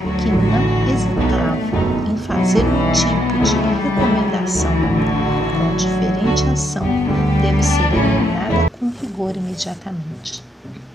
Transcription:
0.04 grand piano D2 D3 F#3 A3 F#4, upright bass D2, cello F#3, string section A3 D4 F#4
0.30 grand piano A1 A2 D3 F#3 A3 F#4, upright bass A1
0.34 string section A3 D4 F#4
0.49 cello E3
0.90 cello F#3
1.16 grand piano B1 B2 D#3 A3 B3 F#4, upright bass B1, cello A3, string section A3 B3 D#4
1.72 grand piano F#1 F#2 D#3 A3 B3 F#4, upright bass F#1, string section A3 B3 D#4
2.28 grand piano B1 B2 E3 G3 B3 G4, upright bass B1, string section G3 B3 E4
2.33 cello F#3
2.54 grand piano B1 B2 E3 G3 B3 G4, upright bass B1
2.58 cello E3, string section G3 B3 E4
3.15 cello B3
3.40 grand piano C#2 C#3 E3 A3 E4, upright bass C#2, string section A3 C#4 E4, cello A3
3.72 cello G3
3.96 grand piano C#2 C#3 E3 A3 E4, upright bass C#2, string section A3 C#4 E4
4.28 cello F#3
4.54 upright bass D2, grand piano D2 D3 F#3 A3 F#4, cello E3, string section A3 D4 F#4
4.81 grand piano A1 A2 D3 F#3 A3 F#4, upright bass A1, string section A3 D4 F#4
4.96 cello D3
5.39 cello E3
5.67 cello F#3
6.23 grand piano D2 D3 F#3 A3 F#4, upright bass D2, string section A3 D4 F#4
6.80 grand piano G1 G2 D3 G3 B3 G4, upright bass G1, string section B3 D4 G4, cello B3
7.07 grand piano D2 D3 G3 B3 G4, upright bass D2, cello G3, string section B3 D4 G4
7.64 cello D4
7.92 grand piano A1 A2 C#3 E3 A3 E4, upright bass A1, string section A3 C#4 E4, cello C#4
8.21 cello A3
8.49 grand piano E1 E2 C#3 E3 A3 E4, upright bass E1, string section A3 C#4 E4

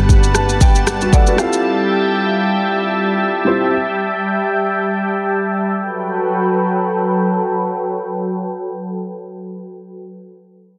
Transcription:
Already playing: fingered electric bass G1, grand piano G3 B3 D4 F#4 B4, analog synth pad G3 B4 F#5 A5
0.09 kick, shaker
0.24 shaker
0.35 grand piano A5, cross-stick, shaker
0.49 shaker
0.61 grand piano G5, kick, shaker
0.75 shaker
0.87 cross-stick, shaker
1.01 grand piano F#4 B4, shaker
1.13 grand piano A4 D5 F#5, kick, shaker
1.27 grand piano F#4 B4, shaker
1.36 grand piano G3 C4 E4 F5, analog synth pad E5 G5, cross-stick, shaker
1.41 grand piano F4 A4
1.53 shaker
3.45 grand piano G3 C4 E4 F4 C5, analog synth pad G5
5.78 analog synth pad F#3 A4 B4 G5

